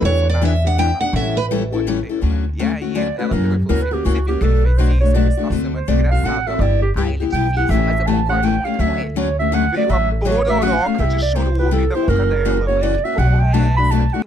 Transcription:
X:1
M:3/4
L:1/16
Q:"Swing" 1/4=164
K:D
V:1 name="Steel-string acoustic guitar"
c2 d2 e2 f2 g2 f2 | e2 B2 z8 | z12 | z12 |
z12 | z12 | z12 | z12 |
z12 | z12 | z12 | z12 |
z12 |]
V:2 name="Clarinet"
z12 | z12 | z8 d2 B2 | ^A2 G2 (3A2 B2 G2 F2 G2 |
A2 B2 =c2 ^c2 d4 | z2 =c2 d2 =f2 ^f2 e2 | d2 G2 z4 g2 f2 | e4 a2 f2 g2 =f2 |
e2 A2 c2 e2 f2 d2 | e2 A2 c2 e2 f2 =f2 | e2 d2 =c2 B2 A2 c2 | ^A6 c2 d2 e2 |
f2 g2 a2 b2 a2 f2 |]
V:3 name="Steel-string acoustic guitar"
[E,B,DG]2 z2 [E,B,DG] z [B,DG]2 [E,B,DG] z [B,DG]2 | [E,G,CEA]2 z2 [E,G,CEA] z [CEA]2 [E,G,CEA] z [CEA]2 | [D,F,A,CF]2 z2 [D,F,A,CF] z [A,CF]2 [D,F,A,CF] z [A,CF]2 | [C,E,^A,CF]2 z2 [C,E,A,CF] z [A,CF]2 [C,E,A,CF] z [A,CF]2 |
[B,,F,A,DF]2 z2 [B,,F,A,DF] z [A,DF]2 [B,,F,A,DF] z [A,DF]2 | [D,A,=CFA]2 z2 [D,A,CFA] z [CFA]2 [D,A,CFA] z [CFA]2 | [G,B,EG]2 z2 [G,B,EG] z [B,EG]2 [G,B,EG] z [B,EG]2 | [C,E,A,CG]2 z2 [C,E,A,CG] z [A,CG]2 [C,E,A,CG] z [A,CG]2 |
[D,F,A,CF]2 z2 [D,F,A,CF] z [A,CF]2 [D,F,A,CF] z [A,CF]2 | [D,F,A,CF]2 z2 [D,F,A,CF] z [A,CF]2 [D,F,A,CF] z [A,CF]2 | [=C,G,B,EG]2 z2 [C,G,B,EG] z [B,EG]2 [C,G,B,EG] z [B,EG]2 | [C,E,^A,CF]2 z2 [C,E,A,CF] z [A,CF]2 [C,E,A,CF] z [A,CF]2 |
[B,,F,A,DF]2 z2 [B,,F,A,DF] z [A,DF]2 [B,,F,A,DF] z [A,DF]2 |]
V:4 name="Upright bass" clef=bass
E,,12 | A,,,12 | D,,12 | F,,4 D,,4 C,,4 |
B,,,12 | D,,4 B,,,4 A,,,4 | G,,,4 C,,4 B,,,4 | A,,,12 |
D,,12 | A,,,12 | =C,,12 | F,,,12 |
B,,,12 |]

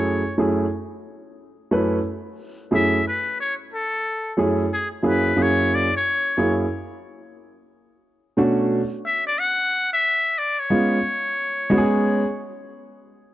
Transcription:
X:1
M:4/4
L:1/16
Q:"Swing 16ths" 1/4=90
K:F#m
V:1 name="Muted trumpet"
c2 z12 z2 | e2 B2 c2 A4 z2 G2 B2 | c2 d c4 z8 z | z6 e d f3 e3 d c- |
c8- c3 z4 z |]
V:2 name="Upright piano"
[F,,A,CEG]2 [F,,A,CEG]2 z6 [F,,A,CEB]2 z4 | [F,,A,CEG]2 z8 [F,,A,CEG]2 z2 [F,,^A,CEG]2 | [F,,^A,CEG]2 z4 [F,,A,CEG]2 z8 | z2 [B,,A,CDF]2 z12 |
[G,B,C^E]2 z4 [G,B,CFG]2 z8 |]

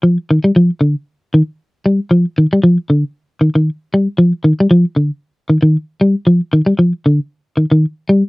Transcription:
X:1
M:4/4
L:1/16
Q:"Swing 16ths" 1/4=116
K:Eblyd
V:1 name="Clean electric guitar" clef=bass
F,2 E, G, F,2 D,2 z2 E, z3 G,2 | F,2 E, G, F,2 D,2 z2 E, E,2 z G,2 | F,2 E, G, F,2 D,2 z2 E, E,2 z G,2 | F,2 E, G, F,2 D,2 z2 E, E,2 z G,2 |]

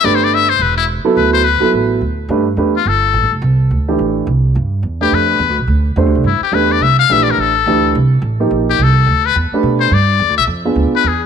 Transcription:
X:1
M:4/4
L:1/8
Q:"Swing" 1/4=212
K:Gmix
V:1 name="Muted trumpet"
(3d c d e c B E z2 | B c B2 z4 | z3 F A3 z | z8 |
z3 G B3 z | z4 E G B d | e f (3e d _B A4 | z4 z G A2- |
A B z3 c d2- | d e z3 B ^G z |]
V:2 name="Grand piano"
[A,DGB]3 z4 [^F,B,EA]- | [^F,B,EA]2 z [F,B,EA]3 z2 | [A,DGB] z [A,DGB] z4 z | z3 [E,A,DG]3 z2 |
z3 [A,DGB]3 z2 | z2 [A,DGc]2 z2 [A,DGB]2 | z2 [E,A,DG]3 z [E,A,DG]2 | z3 [F,_B,_EG]3 z2 |
z3 [A,DGB]3 z2 | z3 [B,DF^G]3 z2 |]
V:3 name="Upright bass" clef=bass
G,,,4 E,,,3 z | D,,3 z A,,,2 D,,2 | G,,2 E,,2 G,,,2 (3A,,, G,,, F,,, | C,,2 D,,2 A,,,2 C,,2 |
G,,2 E,,2 F,,2 (3E,, D,, B,,, | D,,2 (3E,, D,, C,, G,, z E,,2 | C,,2 _B,,,2 A,,,2 D,,2 | C,,2 A,,,2 _B,,,2 C,,2 |
D,,2 E,, z B,,2 G,,2 | (3E,, D,, B,,, F,,2 D,, z E,,2 |]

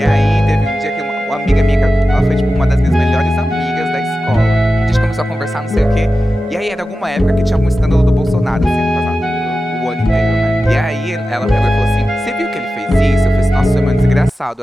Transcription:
X:1
M:4/4
L:1/16
Q:"Swing 16ths" 1/4=84
K:E
V:1 name="Flute"
g3 ^e4- e =e3 f z4 | g3 f4- f e3 =c z4 | z16 | g3 f4- f e3 =c z4 |
g3 ^e4- e =e3 f z4 |]
V:2 name="Tine electric piano"
[G,GBc=d^e]8 [F,CGA=e]4 [B,,F,CGA^d]4 | [E,B,FGd]8 [A,,A,E=ce]8 | [G,GBc=d^e]8 [F,CGA^d=e]4 [B,,F,CGAd]4 | [E,B,FGd]8 [A,,A,E=ce]8 |
[G,GBc=d^e]8 [F,CGA=e]4 [B,,F,CGA^d]4 |]
V:3 name="Upright bass" clef=bass
G,,,3 z4 z F,,,4 B,,,2 B,,,2 | E,,3 z4 z A,,,3 A,,, z4 | G,,,3 z4 z F,,,2 B,,, A,,, B,,, z A,,, B,,, | E,,3 z4 z A,,,3 A,,, z4 |
G,,,3 z4 z F,,,4 B,,,2 B,,,2 |]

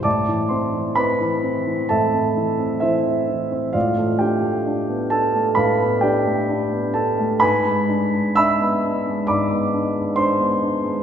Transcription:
X:1
M:4/4
L:1/16
Q:1/4=66
K:Am
V:1 name="Grand piano"
[dad']2 [cc']2 [Bb]4 [Aea]4 [Ece]4 | [Fdf]2 [Gg]4 [Aa]2 [Bfb]2 [Gdg]4 [Aa]2 | [B^gb]4 [ebe']4 [dbd']4 [cc']4 |]
V:2 name="Grand piano"
A,, E, C E, C E, C E, A,, C E, C E, C E, C | A,, A, D A, D B, D A, A,, B, D A, D B, D A, | ^G,, ^G, D G, D B, D G, G,, B, D G, D B, D G, |]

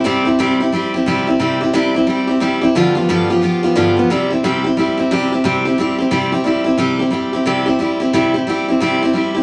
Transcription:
X:1
M:4/4
L:1/8
Q:"Swing" 1/4=178
K:C
V:1 name="Steel-string acoustic guitar"
[C,G,CEG] [CEG] [C,G,CEG] [CEG] [G,CEG] [CEG] [C,G,CEG] [CEG] | [C,G,CEG] [CEG] [C,G,CEG] [CEG] [G,CEG] [CEG] [C,G,CEG] [CEG] | [G,,D,F,B,FG] [F,B,FG] [G,,D,F,B,FG] [F,B,FG] [F,B,FG] [F,B,FG] [G,,D,F,B,FG] [F,B,FG] | [C,G,CEG] [CEG] [C,G,CEG] [CEG] [G,CEG] [CEG] [C,G,CEG] [CEG] |
[C,G,CEG] [CEG] [G,CEG] [CEG] [C,G,CEG] [CEG] [G,CEG] [CEG] | [C,G,CEG] [CEG] [G,CEG] [CEG] [C,G,CEG] [CEG] [G,CEG] [CEG] | [C,G,CEG] [CEG] [G,CEG] [CEG] [C,G,CEG] [CEG] [G,CEG] [CEG] |]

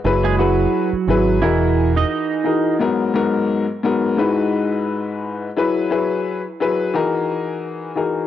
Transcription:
X:1
M:4/4
L:1/16
Q:"Swing 16ths" 1/4=87
K:Elyd
V:1 name="Upright piano"
[F,EGB]2 [F,EGB]2 z2 [F,EGB]2 [E,FGAd]6 [E,DFGA]2 | [G,,F,B,A]2 [G,,F,B,A]2 z2 [G,,F,B,A]2 [G,,G,DEFB]8 | [F,EGB]2 [F,EGB]2 z2 [F,EGB]2 [E,DFGA]6 [E,DFGA]2 |]
V:2 name="Clean electric guitar"
z [G,G] [F,F]6 [E,E]3 [Dd]4- [Dd] | z16 | z16 |]
V:3 name="Fingered electric bass" clef=bass
F,,,4 z2 G,,,2 E,,,4 z4 | z16 | z16 |]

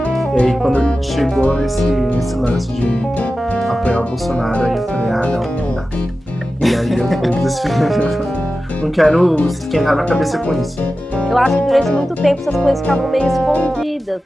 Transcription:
X:1
M:4/4
L:1/16
Q:"Swing" 1/4=173
K:Fm
V:1 name="Steel-string acoustic guitar"
[C,G,B,=EG]2 z2 [C,G,B,EG] z3 [C,G,B,EG]2 z2 [C,G,B,EG] z [B,EG]2 | [F,CEA]2 z2 [F,CEA] z3 [F,CEA]2 z2 [F,CEA] z [CEA]2 | [C,G,B,=EG]2 z2 [C,G,B,EG] z3 [C,G,B,EG]2 z2 [C,G,B,EG] z [B,EG]2 | [F,CEA]2 z2 [F,CEA] z3 [F,CEA]2 z2 [F,CEA] z [CEA]2 |
[F,CEA]2 z2 [F,CEA] z3 [F,CEA]2 z2 [F,CEA] z [CEA]2 | [F,CEA]2 z2 [F,CEA] z3 [F,CEA]2 z2 [F,CEA] z [CEA]2 | [F,CEA]2 z2 [F,CEA] z3 [F,CEA]2 z2 [F,CEA] z [CEA]2 | [F,A,DFB]2 z2 [F,A,DFB] z3 [F,A,DFB]2 z2 [F,A,DFB] z [DFB]2 |
[F,A,DFB]2 z2 [F,A,DFB] z3 [F,A,DFB]2 z2 [F,A,DFB] z [DFB]2 | [F,A,DFB]2 z2 [F,A,DFB] z3 [F,A,DFB]2 z2 [F,A,DFB] z [DFB]2 |]
V:2 name="Bassoon" clef=bass
=E2 D2 C2 =B,2 _B,2 D,2 =E,2 G,2 | A,12 z4 | z2 D2 C2 B,8- B, z | F,2 E,2 C2 A,2 G,2 F,4 E,2- |
E,2 z12 z2 | G,2 F,2 D2 C2 B,2 A,4 G,2- | G,2 z12 z2 | A,2 F,2 D2 B,2 A,2 z6 |
G,2 F,2 D2 B,2 A,2 z6 | F,2 E,6 C6 B,2 |]
V:3 name="Upright bass" clef=bass
C,,4 B,,,4 D,,4 C,,4 | F,,,4 G,,,4 A,,,4 B,,,4 | C,,4 =E,,4 G,,4 E,,4 | F,,,8 C,,8 |
F,,,8 C,,8 | F,,,8 C,,8 | F,,,8 C,,8 | B,,,8 F,,,8 |
B,,,8 F,,,8 | B,,,8 F,,,8 |]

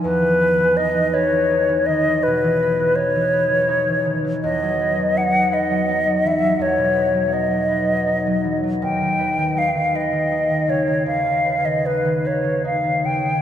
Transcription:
X:1
M:12/8
L:1/16
Q:3/8=54
K:D#phr
V:1 name="Flute"
B4 d2 c4 d2 B4 c8 | d4 f2 d4 e2 c4 d6- d z | =g4 ^e2 d4 c2 e3 d B2 c2 e2 g2 |]
V:2 name="Harp" clef=bass
[E,,D] E, B E, D E, B E, D E, D, E, B,, E, B E, D E, B E, D E, D, E, | E,, F, B F, D F, B F, D F, E, F, E,, B,, B F, D F, B F, D F, E, F, | D,, D, B D, D D, B D, D D, C, D, D,, C, B D, D D, B D, D D, C, D, |]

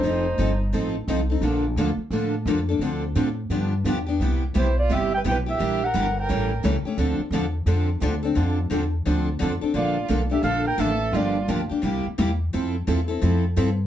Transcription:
X:1
M:4/4
L:1/16
Q:"Swing" 1/4=173
K:Bblyd
V:1 name="Clarinet"
c6 z8 z2 | z16 | z16 | z4 c2 d2 e2 g2 g2 e2- |
e2 ^f4 g6 z4 | z16 | z16 | d4 z2 e2 f2 g2 e4 |
d4 z12 | z16 |]
V:2 name="Violin"
_E6 z8 z2 | z16 | z16 | z4 E2 F2 G2 =B2 B2 G2- |
G2 B4 B6 z4 | z16 | z16 | F4 z2 G2 A2 B2 A4 |
F4 z12 | z16 |]
V:3 name="Steel-string acoustic guitar"
[F,C_EA]2 z2 [F,CEA] z3 [F,CEA]2 z2 [F,CEA] z [CEA]2 | [D,F,B,DA]2 z2 [D,F,B,DA] z3 [D,F,B,DA]2 z2 [D,F,B,DA] z [B,DA]2 | [D,F,CDA]2 z2 [D,F,CDA] z3 [D,F,=B,DG]2 z2 [D,F,B,DG] z [B,DG]2 | [C,G,=B,EG]2 z2 [C,G,B,EG] z3 [C,G,B,EG]2 z2 [C,G,B,EG] z [B,EG]2 |
[E,B,DG]2 z2 [E,B,DG] z3 [^C,E,A,^CG]2 z2 [C,E,A,CG] z [A,CG]2 | [D,F,CDA]2 z2 [D,F,CDA] z3 [D,F,CDA]2 z2 [D,F,CDA] z [CDA]2 | [D,F,CDA]2 z2 [D,F,CDA] z3 [D,F,CDA]2 z2 [D,F,CDA] z [CDA]2 | [D,F,B,DA]2 z2 [D,F,B,DA] z [B,DA]2 [D,F,B,DA]2 z2 [D,F,B,DA] z3 |
[D,F,B,DG]2 z2 [D,F,B,DG] z [B,DG]2 [C,G,B,EG]2 z2 [C,G,B,EG] z3 | [F,CEA]2 z2 [F,CEA] z [CEA]2 [F,CEA]2 z2 [F,CEA] z3 |]
V:4 name="Steel-string acoustic guitar"
[F,C_EA]2 z2 [F,CEA] z3 [F,CEA]2 z2 [F,CEA] z3 | [D,F,B,DA]2 z2 [D,F,B,DA] z3 [D,F,B,DA]2 z2 [D,F,B,DA] z3 | [D,F,CDA]2 z2 [D,F,CDA] z3 [D,F,=B,DG]2 z2 [D,F,B,DG] z3 | [C,G,=B,EG]2 z2 [C,G,B,EG] z3 [C,G,B,EG]2 z2 [C,G,B,EG] z3 |
[E,G,DEB]2 z2 [E,G,DEB] z3 [E,G,^CEA]2 z2 [E,G,CEA] z3 | [D,F,CDA]2 z2 [D,F,CDA] z3 [D,F,CDA]2 z2 [D,F,CDA] z3 | [D,F,CDA]2 z2 [D,F,CDA] z3 [D,F,CDA]2 z2 [D,F,CDA] z3 | [D,F,B,DA]2 z2 [D,F,B,DA] z3 [D,F,B,DA]2 z2 [D,F,B,DA] z3 |
[D,F,B,DG]2 z2 [D,F,B,DG] z3 [C,G,B,EG]2 z2 [C,G,B,EG] z3 | [F,CEA]2 z2 [F,CEA] z3 [F,CEA]2 z2 [F,CEA] z3 |]
V:5 name="Upright bass" clef=bass
F,,,4 G,,,4 A,,,4 C,,4 | B,,,4 D,,2 z2 A,,4 F,,4 | D,,4 A,,4 G,,4 E,,4 | C,,4 =B,,,4 G,,,4 B,,,4 |
B,,,4 G,,,4 A,,,4 ^C,,2 z2 | D,,2 z2 E,,4 F,,4 D,,4 | F,,4 E,,4 D,,4 F,,2 z2 | B,,,4 =B,,,4 _B,,,4 A,,,4 |
G,,,4 D,,2 z2 C,,2 z2 E,,4 | F,,4 E,,4 F,,4 G,,4 |]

